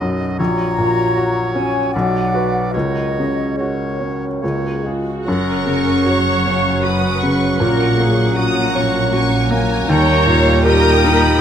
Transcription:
Already playing: B1 F#3 D#4 F#4 D#5
0.00 F#2
0.38 A#1 F#3 F#4 C#5 A#5
0.78 A#2
1.17 F#4
1.54 C#4 G#5
1.92 F#3 F#4 D5 F#5
1.96 B1
2.34 F#4 B4
2.72 C#2 F#3 A#4 C#5 D#5
3.19 C#3
3.57 G#3 F#4 A#4 C#5
3.99 F#3 C#4
4.42 C#2 A#3 F#4 G#4 C#5 D#5
4.55 C#5
4.65 B4
4.74 C#5
4.84 G#3 F4 G#4
5.25 F#1 F#2 F#3 C#4 A#4 F#5 A#5 C#6
5.66 C#3 G#5
6.05 F#4 C#5 F#5 A#5
6.46 C#4 F5
6.83 F#4 B4 F#5 D#6
7.22 C#3 C#6
7.55 B4 A#5
7.60 A#1 A#2 A#4 F#5 C#6
7.98 A#3 G#4
8.36 F#4 A#5 D#6
8.74 C#4 C#6
9.12 F#4 G#5 A#5 C#6
9.51 A#3 G#5
9.88 D#2 D#3 G3 A#3 D#4 C#5 G5 A#5
10.26 A#2 F5
10.63 D#3 D#4 G4 A#4 G5 A#5 D#6
11.04 D#4 B5

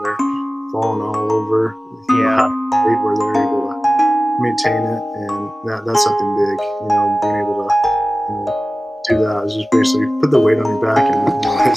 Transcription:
Already playing: C5 G#5
0.05 C#6
0.19 C#4 C6
0.82 A#4 A#5
1.14 C#6
1.30 A#5
2.09 C4 D#6
2.40 C6
2.72 C5 G#5 A#5
3.21 C6
3.34 C#4 A#4 F5 A#5
3.84 G#5
3.99 D#4 G#5
4.64 A#4 D#5 G5
5.29 C#6
5.94 G#4 G#5 C6
6.58 C5 D#5
6.90 G#5
7.22 C5 D#5 A#5
7.70 G#5
7.84 A#4 G5 A#5
8.47 C#5 D#5
9.10 C#5 D#5
9.72 C4 C5 C6
10.34 G#4 D#5
10.65 A#5
10.96 C#4 G#4 C#5 F5 G#5
11.45 G5
11.59 D#4 D#5 G#5

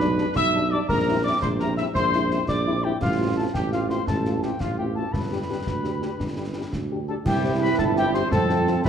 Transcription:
Already playing: B1 B4 B5
0.00 G3 D4, snare
0.18 G3 D4, snare
0.35 B1 E5 E6, concert bass drum, snare
0.54 G3 D4
0.71 G3 D4 D5 D6
0.88 A#1 A#4 A#5, concert bass drum, snare
1.08 G3 C4 E4
1.24 G3 C4 E4 D5 D6
1.41 A#1 C5 C6, concert bass drum, snare
1.59 G3 C4 E4 A#4 A#5, snare
1.77 G3 C4 E4 E5 E6, snare
1.94 A#1 C5 C6, concert bass drum, snare
2.13 G3 C4 E4, snare
2.31 G3 C4 E4, snare
2.48 A#1 D5 D6, concert bass drum, snare
2.67 G3 C4 E4
2.84 G3 C4 E4 G4 G5
3.01 A1 F4 F5, concert bass drum, snare, crash
3.19 A3 C4 F4
3.36 A3 C4 F4 A4 A5
3.54 A1 G4 G5, concert bass drum, snare
3.72 A3 C4 F4 F5, snare
3.89 A3 C4 F4 C5 C6, snare
4.07 A1 A4 A5, concert bass drum, snare
4.25 A3 C4 F4, snare
4.43 A3 C4 F4 G4 G5, snare
4.60 A1 F4 F5, concert bass drum, snare
4.78 A3 C4 F4 G4 G5
4.95 A3 C4 F4 A4 A5
5.13 G1 B4 B5, concert bass drum, snare
5.31 D4 G4
5.49 D4 G4
5.66 D2, concert bass drum, snare
5.83 D4 G4, snare
6.01 D4 G4, snare
6.19 G1, concert bass drum, snare
6.37 D4 G4
6.55 D4 G4
6.72 D2, concert bass drum, snare
6.91 D4 G4
7.08 D4 G4 A4 A5
7.26 C2 E3 C4 E4 G4 G5, concert bass drum, snare, crash
7.44 C4 E4 G4
7.61 C4 E4 G4 B4 B5
7.79 G1 A4 A5, concert bass drum, snare
7.96 C4 E4 G4 G5, snare
8.14 C4 E4 G4 C5 C6, snare
8.31 F2 F3 C4 A4 A5, concert bass drum, snare
8.49 C4 F4, snare
8.67 C4 F4, snare
8.85 C2 A3 B4 B5, concert bass drum, snare

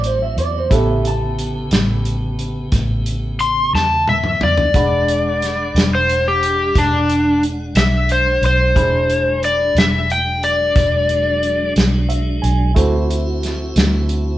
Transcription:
Already playing: A1 F#3 C4 E4 F#4 A4
0.04 C5, closed hi-hat
0.22 E5
0.37 E2 D5, closed hi-hat
0.58 C5
0.70 A1 C#3 B3 E4 G4 A4 E5, kick, closed hi-hat
1.05 A5, closed hi-hat
1.39 closed hi-hat
1.71 A1, snare, closed hi-hat
2.05 closed hi-hat
2.39 closed hi-hat
2.72 A1, kick, snare, closed hi-hat
3.06 closed hi-hat
3.39 C6, closed hi-hat
3.73 E2 A5, snare
4.08 E5, high tom
4.24 mid tom
4.41 E2 D5, mid tom
4.57 floor tom
4.74 E1 G#3 D4 F#5 B5, kick, closed hi-hat
5.08 closed hi-hat
5.42 snare, closed hi-hat
5.75 E1, snare, closed hi-hat
5.95 C5
6.09 closed hi-hat
6.28 G4
6.43 closed hi-hat
6.75 E1 D4, kick, snare, closed hi-hat
7.09 closed hi-hat
7.43 closed hi-hat
7.75 B1 E5, snare, closed hi-hat
8.09 C5, closed hi-hat
8.42 B1, closed hi-hat
8.46 C5
8.74 E1 F#3 G#3 D4 E4 G#4 B5, kick, closed hi-hat
9.10 closed hi-hat
9.43 D5, closed hi-hat
9.75 E1 E5, snare, closed hi-hat
10.10 G5, closed hi-hat
10.43 D5, closed hi-hat
10.76 E1, kick, snare, closed hi-hat
11.09 closed hi-hat
11.43 closed hi-hat
11.76 B1, snare, closed hi-hat
12.09 E5, closed hi-hat
12.42 B1 G#5, closed hi-hat
12.74 D2 C4 E4 F#4 A4 C5, kick, closed hi-hat
13.10 closed hi-hat
13.43 snare, closed hi-hat
13.76 D2, snare, closed hi-hat
14.09 closed hi-hat

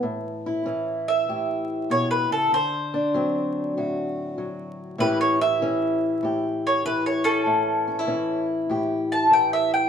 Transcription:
Already playing: E3
0.03 A2
0.46 E4
0.65 E3 C#4
1.08 E5
1.29 A2 G4
1.90 B2 C#5
2.11 B4
2.30 C#3 A4
2.52 D3 C5
2.94 D4
3.14 F#3 C4
3.77 A2 F#4
4.38 F#3
4.98 A2 E3 C#4 E4 G4 B4
5.21 C#5
5.41 E4 E5
5.62 E3 C#4
6.23 A2 G4
6.67 C#5
6.86 E3 B4
7.06 C#5
7.24 C#4 A4
7.46 A2
7.87 C#4
7.99 E4
8.07 E3 C#4
8.70 A2 G4
9.12 A5
9.31 E3 G5
9.53 E5
9.74 G5

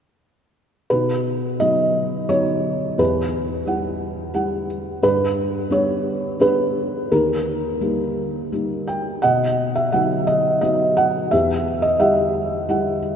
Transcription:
0.90 B2 D#4 B4
1.60 F#3 B3 D#4 D#5
2.29 F#3 B3 D#4 C#5
2.98 E2 G4 B4
3.66 G3 E4 F#5
4.34 G3 E4 F#5
5.03 G2 D4 B4
5.70 G3 B3 D4 C#5
6.40 G3 B3 D4 B4
7.12 D#2 G4 A#4
7.81 G3 A#3 D#4
8.52 G3 A#3 D#4
8.87 G5
9.22 B2 D#5 F#5
9.75 E5
9.92 F#3 B3 D#4 F#5
10.27 D#5
10.61 F#3 B3 D#4 D#5
10.97 F#5
11.31 E2 G4 E5
11.82 D#5
12.00 G3 E4 G4 E5 F#5
12.69 G3 E4 F#5

